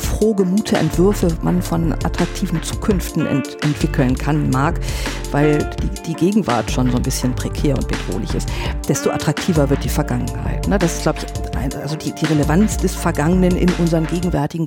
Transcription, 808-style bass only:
X:1
M:4/4
L:1/16
Q:"Swing 16ths" 1/4=167
K:F
V:1 name="808-style bass" clef=bass
D,,,2 z8 _E,,,6- | _E,,,4 D,,,6 F,,,6 | F,,,2 z8 G,,,6- | G,,,4 F,,,8- F,,,2 z2 |
F,,,2 z8 G,,,6- | G,,,4 F,,,8 F,,,2 F,,,2 | G,,, z8 z A,,,6- | A,,,4 G,,,8- G,,,2 z2 |
G,,, z8 z A,,,6- | A,,,4 G,,,8- G,,,2 z2 |]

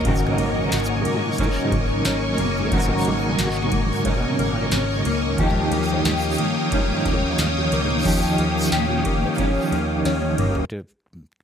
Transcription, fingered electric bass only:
X:1
M:4/4
L:1/16
Q:1/4=90
K:Ebdor
V:1 name="Fingered electric bass" clef=bass
A,,,2 A,,,2 A,,,2 A,,3 z A,,,2 A,,,2 G,,,2 | A,,,2 A,,,2 A,,,2 A,,3 z A,,,2 A,,,2 D,,2 | E,,2 E,,2 E,,2 E,3 z E,,2 E,,2 D,,2 | E,,2 E,,2 E,,2 E,3 z E,,2 E,,2 =G,,,2 |]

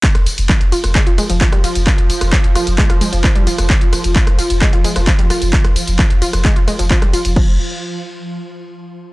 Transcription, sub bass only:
X:1
M:4/4
L:1/16
Q:1/4=131
K:Ab
V:1 name="Sub bass" clef=bass
z F,,, z F,,, z F,,, z F,,, z F,,, z F,,, z F,,, z F,,, | z F,,, z F,,, z F,,, z F,,, z F,,, z F,,, z F,,, z F,,, | z F,,, z F,,, z F,,, z F,,, z F,,, z F,,, z F,,, z F,,, | z F,,, z F,,, z F,,, z F,,, z F,,, z F,,, z F,,, z F,,, |
F,,,2 z12 z2 |]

